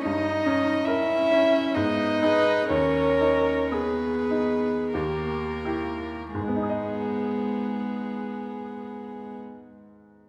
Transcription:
0.02 G2 D#4 D#5
0.46 C#4
0.85 C#4 E4 A#4 E5
1.31 C#4
1.74 G#2 B3 D#4 D#5
2.22 D#4 G#4 B4
2.69 D#2 C#4 A#4 C#5
3.20 D#4
3.72 B3 G#4 B4
4.31 D#4
4.94 D#2 A#3 G4 A#4
5.65 E4 G4
6.34 G#2 G#3 B3 G#4
6.41 G#3
6.48 B3
6.56 D#4
6.63 G#4
6.70 D#5

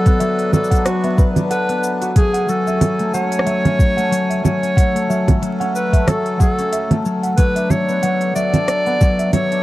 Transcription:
Already playing: F#3 B3 D4 A4 B4 E5 F#5
0.06 B3, kick, open hi-hat, cabasa
0.19 F#3 E5, open hi-hat, cabasa
0.39 open hi-hat
0.53 F#3 A4, low conga, cabasa
0.64 cabasa
0.70 D4 F#5, kick, open hi-hat, cabasa
0.75 cabasa
0.86 F#4, cross-stick, open hi-hat, cabasa
1.03 B3 E5, open hi-hat
1.18 B4, kick, cabasa
1.36 D4, open hi-hat, low conga, cabasa
1.50 A4 B4 F#5, open hi-hat, cabasa
1.69 B3 F#6, open hi-hat
1.83 F#5, cabasa
2.02 F#4 F#5, open hi-hat, cabasa
2.16 F#3 A3 C#4 G#4 G#5, kick, open hi-hat, cabasa
2.34 F#5, open hi-hat
2.48 F#3 A4, cabasa
2.67 C#4 E5, cabasa
2.81 open hi-hat, low conga, cabasa
2.99 A3, open hi-hat
3.14 F#3 C#5 F#5, cabasa
3.32 open hi-hat, cabasa
3.39 cross-stick
3.46 F#3 E5, open hi-hat, cabasa
3.64 C#4, open hi-hat, low conga
3.79 kick, cabasa
3.97 A3 F#5, open hi-hat, cabasa
4.11 F#3, open hi-hat, cabasa
4.30 E5, open hi-hat
4.44 F#3 C#5, low conga, cabasa
4.62 C#4, open hi-hat, cabasa
4.77 A4 F#5, kick, open hi-hat, cabasa
4.95 A3, open hi-hat
5.09 F#3 E5, cabasa
5.28 kick, open hi-hat, low conga, cabasa
5.42 F#3, open hi-hat, cabasa
5.60 C#4 F#5, open hi-hat
5.75 B4, cabasa
5.92 A3 E5, kick, open hi-hat, cabasa
6.07 F#3 A4, cross-stick, open hi-hat, low conga, cabasa
6.26 open hi-hat
6.39 F#3 A4 F#5, kick, cabasa
6.58 C#4, open hi-hat, cabasa
6.73 E5, open hi-hat, cabasa
6.91 A3, open hi-hat, low conga
7.05 F#3, cabasa
7.23 F#5, open hi-hat, cabasa
7.37 F#3 B3 D4 B4, kick, open hi-hat
7.56 D4 E5, open hi-hat, cabasa
7.70 C#5, low conga, cabasa
7.88 B3, cabasa
8.03 F#3 F#5, open hi-hat, cabasa
8.21 open hi-hat
8.35 F#3 D5 E5, cabasa
8.53 D4, open hi-hat, low conga, cabasa
8.68 cross-stick, open hi-hat, cabasa
8.86 B3 F#5, open hi-hat
9.00 F#3, kick, cabasa
9.19 E5, open hi-hat, cabasa
9.33 F#3 C#5, open hi-hat, low conga, cabasa
9.52 D4, open hi-hat

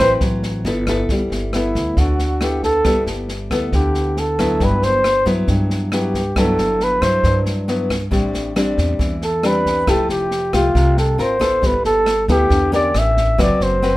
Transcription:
Already playing: F#3
0.00 A1 C4 E4 B4 C5
0.20 A1 F#3, kick, snare
0.43 snare
0.65 G1 B3 E4 A4, snare
0.87 B3 E4 A4, kick, cross-stick, snare
1.09 G1 G3, kick, snare
1.30 G1, snare
1.53 B3 E4 A4, cross-stick, snare
1.75 D2, kick, snare
1.97 D2 D3 F#4, kick, snare
2.19 snare
2.41 B3 E4 G4 A4, cross-stick, snare
2.63 A4, kick, snare
2.85 G1 G3 B3 E4 A4, kick, cross-stick, snare
3.06 G1, snare
3.29 snare
3.51 D2 B3 E4 A4, kick, cross-stick, snare
3.72 D2 D3 G4, kick, snare
3.94 snare
4.17 A4, snare
4.39 F#3 B3 E4, kick, cross-stick, snare
4.60 G1 G2 B4, kick, snare
4.82 G1 C5, snare
5.04 cross-stick, snare
5.26 G2 F#3 B3 E4, kick, snare
5.47 G2, kick, snare
5.70 snare
5.92 F#3 B3 E4 G4, cross-stick, snare
6.14 kick, snare
6.36 G1 G2 F#3 B3 E4 A4, kick, cross-stick, snare
6.58 G1, snare
6.80 B4, snare
7.02 G2 F#3 E4 C5, kick, cross-stick, snare
7.24 G2, kick, snare
7.46 snare
7.68 F#3 B3 E4, snare
7.90 kick, cross-stick, snare
8.11 A1 A2 G3 C4 D4, kick, snare
8.34 A1, snare
8.56 G3 C4 D4, cross-stick, snare
8.78 E2, kick, snare
8.99 E2 E3, kick, snare
9.22 A4, snare
9.43 G3 C4 D4 B4, cross-stick, snare
9.65 kick, snare
9.87 F1 F3 A3 E4 G4 A4, kick, cross-stick, snare
10.09 F1 G4, snare
10.31 snare
10.53 C2 A3 F4 G4, kick, cross-stick, snare
10.75 C2 C3, kick, snare
10.97 A4, snare
11.18 G#1 C4 F4 A#4 C5, snare
11.39 B3 E4 A4, kick, cross-stick, snare
11.62 G1 G3, kick, snare
11.67 B4
11.84 G1 A4, snare
12.06 cross-stick, snare
12.28 D2 B3 E4 G4 A4, kick, snare
12.49 E2 D3, kick, snare
12.72 C#4 G4 A#4 D5, snare
12.94 A1 E5, cross-stick, snare
13.17 kick, snare
13.38 F#1 F#3 C4 F#4 B4 D5, kick, cross-stick, snare
13.60 F#1 C5, snare
13.82 C4 F#4 B4, snare

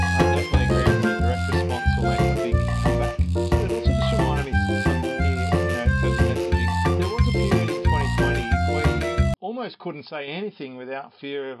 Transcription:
Already playing: F2 G#5
0.03 bombo rim
0.19 F4 A4 C5, bombo rim, cowbell, high conga, high timbale, short guiro
0.36 C6, high timbale, short guiro
0.53 C2 G#5, bombo low, cowbell, high conga, high timbale, long guiro
0.69 F4 A4 C5 D#5, low timbale
0.85 A2 F4 A4 C5, bombo rim, cowbell, high conga, low conga, low timbale, short guiro
0.98 F4 A4 B4, short guiro
1.03 C5 F5, low timbale
1.19 F2 F5, bombo low, high conga, long guiro
1.52 F4 A4 C5 A5, bombo rim, high conga, short guiro
1.69 G5, short guiro
1.85 C2, bombo low, high conga, long guiro
2.02 F4 A4 C5 F5
2.18 C2 F4 A4 C5, bombo rim, high conga, short guiro
2.35 F4 A4 C5 E5, short guiro
2.51 A#1 D5, bombo low, high conga, long guiro
2.68 bombo rim
2.85 F4 A#4 D5, bombo rim, high conga, short guiro
3.02 short guiro
3.18 F2, bombo low, high conga, long guiro
3.35 F4 A#4 D5
3.51 A#1 F4 A#4 D5, bombo low, bombo rim, high conga, short guiro
3.68 F4 A#4 D5, short guiro
3.85 C2 E5, bombo low, high conga, long guiro
4.02 bombo rim
4.18 E4 G4 C5 A5, bombo rim, high conga, short guiro
4.36 G5, short guiro
4.52 G2 G5, bombo low, high conga, long guiro
4.68 E4 G4 C5
4.85 E2 E4 G4 C5 A5, bombo rim, high conga, short guiro
5.02 E4 G4 C5 G5, short guiro
5.19 F2 F5, bombo low, high conga, long guiro
5.35 F5
5.52 F4 A4 C5 D5, bombo rim, high conga, short guiro
5.69 short guiro
5.85 C2 C5, bombo low, high conga, long guiro
6.02 F4 A4 C5
6.18 A2 F4 A4 C5, bombo low, bombo rim, high conga, short guiro
6.35 F4 A4 C5, short guiro
6.52 F2 A5, bombo low, high conga, high timbale, long guiro
6.68 bombo rim
6.85 F4 A4 C5 D6, bombo rim, high conga, high timbale, short guiro
7.02 C6, high timbale, short guiro
7.18 C2 C6, bombo low, high conga, high timbale, long guiro
7.34 F4 A4 C5
7.51 A2 F4 A4 C5 D6, bombo rim, high conga, high timbale, low timbale, short guiro
7.68 F4 A4 C5 C6, high timbale, short guiro
7.85 A#1 A#5, bombo low, high conga, high timbale, long guiro
8.01 A#5, bombo rim
8.17 F4 A#4 D5 G5, bombo rim, high conga, high timbale, short guiro
8.35 high timbale, short guiro
8.51 F2 F5, bombo low, high conga, high timbale, long guiro
8.67 F4 A#4 D5
8.84 D2 F4 A#4 D5, bombo low, bombo rim, high conga, high timbale, low timbale, short guiro
9.01 F4 A#4 D5 E5, high timbale, short guiro
9.17 C2, bombo low, high conga, high timbale, long guiro

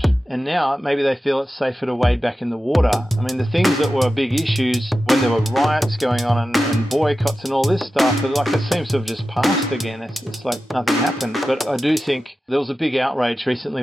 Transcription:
0.04 kick
2.03 kick
2.75 kick
2.93 kick, closed hi-hat, mid tom
3.11 closed hi-hat, mid tom
3.29 closed hi-hat
3.40 mid tom
3.58 mid tom
3.65 snare, closed hi-hat
3.84 closed hi-hat, mid tom
4.02 closed hi-hat, mid tom
4.31 mid tom
4.38 closed hi-hat
4.48 mid tom
4.56 closed hi-hat
4.74 closed hi-hat, mid tom
4.92 kick, mid tom
5.10 snare, closed hi-hat
5.21 mid tom
5.39 mid tom
5.46 closed hi-hat
5.57 snare
5.64 kick, mid tom
5.82 kick, closed hi-hat, mid tom
6.00 closed hi-hat
6.11 mid tom
6.19 closed hi-hat
6.29 mid tom
6.55 snare, closed hi-hat, mid tom
6.73 closed hi-hat, mid tom
6.91 closed hi-hat
7.02 mid tom
7.20 mid tom
7.27 closed hi-hat
7.46 closed hi-hat
7.64 closed hi-hat, mid tom
7.81 kick
8.00 snare, closed hi-hat
8.10 mid tom
8.18 closed hi-hat
8.36 closed hi-hat, mid tom
8.47 snare
8.53 kick, mid tom
8.72 kick, closed hi-hat, mid tom
8.90 closed hi-hat, mid tom
9.08 closed hi-hat
9.19 mid tom
9.37 mid tom
9.44 snare, closed hi-hat
9.62 closed hi-hat, mid tom
9.80 closed hi-hat, mid tom
10.09 mid tom
10.16 closed hi-hat
10.27 mid tom
10.34 closed hi-hat
10.52 closed hi-hat, mid tom
10.70 kick, mid tom
10.88 snare, closed hi-hat
10.99 mid tom
11.07 closed hi-hat
11.17 closed hi-hat, mid tom
11.35 snare
11.42 kick, mid tom
11.61 kick, closed hi-hat, mid tom
11.79 closed hi-hat
11.89 mid tom
11.97 closed hi-hat
12.07 mid tom

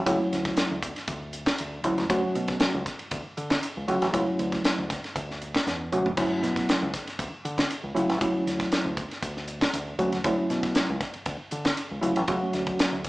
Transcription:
0.06 C#2 F#3 A3 C#4 E4, kick, hi-hat pedal, ride
0.20 muted fingered electric bass stroke
0.33 D2, snare, hi-hat pedal, ride
0.45 kick, snare, ride
0.57 snare, hi-hat pedal, ride
0.71 D2
0.83 kick, hi-hat pedal, ride
0.96 snare, ride
1.07 D2, kick, hi-hat pedal, ride
1.33 hi-hat pedal, ride
1.46 kick, snare, ride
1.58 D2, hi-hat pedal, ride
1.84 D2 F#3 A3 C#4 E4, kick, hi-hat pedal, ride
1.98 D2, snare, ride
2.09 D2 F#3 A3 C#4 F#4, kick, hi-hat pedal, ride
2.35 B2, hi-hat pedal, ride
2.48 kick, snare, ride
2.60 snare, hi-hat pedal, ride
2.74 C#2
2.86 kick, snare, hi-hat pedal, ride
2.99 muted fingered electric bass stroke, ride
3.11 D2, kick, hi-hat pedal, ride
3.25 muted fingered electric bass stroke
3.37 D3, hi-hat pedal, ride
3.50 kick, snare, ride
3.63 hi-hat pedal, ride
3.77 C#2
3.88 C#2 F#3 A3 C#4 F#4, hi-hat pedal, ride
4.02 A1, snare, ride
4.13 C#2 F#3 A3 C#4 E4, kick, hi-hat pedal, ride
4.28 muted fingered electric bass stroke
4.39 D2, hi-hat pedal, ride
4.52 kick, snare, ride
4.64 snare, hi-hat pedal, ride
4.79 D2
4.90 kick, snare, hi-hat pedal, ride
5.04 snare, ride
5.16 D2, kick, hi-hat pedal, ride
5.31 snare
5.41 hi-hat pedal, ride
5.54 kick, snare, ride
5.66 E2, snare, hi-hat pedal
5.92 D2 F#3 A3 C#4 F#4, hi-hat pedal, mid tom
6.06 floor tom
6.17 D2 F#3 A3 C#4 E4, kick, hi-hat pedal, crash, ride
6.43 B2, snare, hi-hat pedal, ride
6.56 kick, snare, ride
6.69 snare, hi-hat pedal, ride
6.82 C#2
6.94 kick, snare, hi-hat pedal, ride
7.07 muted fingered electric bass stroke, snare, ride
7.19 D2, kick, hi-hat pedal, ride
7.32 muted fingered electric bass stroke
7.45 D3, hi-hat pedal, ride
7.58 kick, snare, ride
7.70 hi-hat pedal, ride
7.83 C#2
7.95 C#2 F#3 A3 C#4 E4, hi-hat pedal, ride
8.09 A1, snare, ride
8.21 C#2 F#3 A3 C#4 E4, kick, hi-hat pedal, ride
8.34 muted fingered electric bass stroke
8.47 D2, snare, hi-hat pedal, ride
8.60 kick, snare, ride
8.72 snare, hi-hat pedal, ride
8.85 D2
8.97 kick, hi-hat pedal, ride
9.11 snare, ride
9.22 D2, kick, hi-hat pedal, ride
9.37 snare
9.48 hi-hat pedal, ride
9.61 kick, snare, ride
9.73 D2, hi-hat pedal, ride
9.99 D2 F#3 A3 C#4 F#4, kick, hi-hat pedal, ride
10.12 D2, snare, ride
10.24 D2 F#3 A3 C#4 E4, kick, hi-hat pedal, ride
10.50 B2, snare, hi-hat pedal, ride
10.63 kick, snare, ride
10.75 snare, hi-hat pedal, ride
10.90 C#2
11.01 kick, snare, hi-hat pedal, ride
11.14 muted fingered electric bass stroke, ride
11.26 D2, kick, hi-hat pedal, ride
11.40 muted fingered electric bass stroke
11.51 D3, hi-hat pedal, ride
11.65 kick, snare, ride
11.77 hi-hat pedal, ride
11.91 C#2
12.01 C#2 F#3 A3 C#4 E4, hi-hat pedal, ride
12.16 A1, ride
12.28 C#2 F#3 A3 C#4 F#4, kick, hi-hat pedal, ride
12.42 muted fingered electric bass stroke
12.53 D2, snare, hi-hat pedal, ride
12.67 kick, ride
12.79 snare, hi-hat pedal, ride
12.92 D2
13.04 kick, snare, hi-hat pedal, ride

